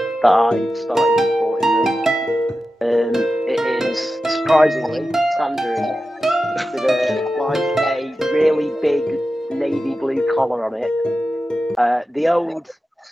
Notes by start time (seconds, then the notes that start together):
Already playing: C3 E4 C5
0.28 A#4
0.51 G3 E4
0.95 A#4 A#5
1.16 G3 G5
1.60 E4 A#5
1.83 G3 C5 G5
2.06 E5
2.27 A#4
2.49 C3
2.92 A#4
3.14 G3 E4 C5
3.57 E4 A#4
3.79 G3 C5
4.23 E4 E5
4.45 D3 D#5
4.88 E3
5.10 F3 F5
5.54 F4 G5
5.77 A3 D#4
6.21 F4 F5
6.43 F3
6.77 D5
6.88 D#4 D#5
7.08 A3 A4
7.53 F4 C5
7.74 C3 E5
8.19 A#4 C5
8.41 G3 E4
8.86 A#4
9.06 G3
9.51 E4
9.72 G3 C5
10.16 A#4
10.38 C3
10.82 A#4
11.05 G3 E4
11.50 A#4
11.70 G3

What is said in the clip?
that I started supporting them. Um, it is surprisingly tangerine with a like a really big navy blue collar on it. Uh, the old